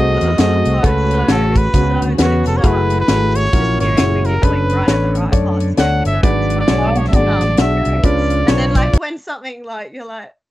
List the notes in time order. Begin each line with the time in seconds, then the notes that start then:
Already playing: C2 A3 C4 F#4 G#4 C5 D#5
0.21 E2, closed hi-hat
0.38 F#2 A3 C4 F#4 G#4 D#5, snare, closed hi-hat
0.66 C2, closed hi-hat
0.83 C#2 C#3 A3 C#4 F#4 A4 B4 C#5, kick, closed hi-hat
1.11 closed hi-hat
1.28 A1 A3 C#4 F#4 G#4 A4, snare, closed hi-hat
1.56 B4, kick, closed hi-hat
1.74 C#2 C#3 B3 C#4 F#4 G#4, kick, closed hi-hat
2.01 D2, closed hi-hat
2.18 E2 B3 C#4 F#4 B4, snare, closed hi-hat
2.46 F1 A4, closed hi-hat
2.57 C#5
2.63 F#1 A3 E4 F#4 G#4 B4, kick, closed hi-hat
2.90 closed hi-hat
3.00 B4
3.08 G#1 A3 E4 F#4 G#4, snare, closed hi-hat
3.35 C#5, closed hi-hat
3.45 snare
3.53 A#1 A#2 F#3 A#3 C#4 E4 F#4 A#4, kick, closed hi-hat
3.80 G#1 C#5, snare, closed hi-hat
3.97 F#1 C#4 E4 F#4 G#4, snare, closed hi-hat
4.25 A#4, closed hi-hat
4.42 F#1 D3 A3 B3 C#4 D4 A4 B4, kick, closed hi-hat
4.70 closed hi-hat
4.87 A1 C#4 D4 A4 C#5, snare, closed hi-hat
5.15 closed hi-hat
5.32 F#2 D4 A4 C#5 D5, kick, closed hi-hat
5.60 closed hi-hat
5.77 D2 D4 A4 C#5 D5 F#5, snare, closed hi-hat
6.05 G1 E5, closed hi-hat
6.23 G#1 G#2 F#3 G#3 D4 F#4 G#4 B4 D5, kick, closed hi-hat
6.50 closed hi-hat
6.61 D5
6.67 B1 D4 F#4 G#4 C#5, snare, closed hi-hat
6.95 C#5, closed hi-hat
7.05 E5, snare
7.12 G#1 D4 F#4 G#4 D5, kick, closed hi-hat
7.41 A1, snare, closed hi-hat
7.57 B1 D4 F#4 G#4 D5 E5, snare, closed hi-hat
7.85 C2, closed hi-hat
8.03 C#2 C#3 F3 C#4 D4 F4 B4 D5, kick, closed hi-hat
8.30 closed hi-hat
8.48 B1 D4 F4 B4 C#5 D5, snare, closed hi-hat
8.75 D5, kick, closed hi-hat
8.93 D2 D4 F4 B4 C#5, kick, closed hi-hat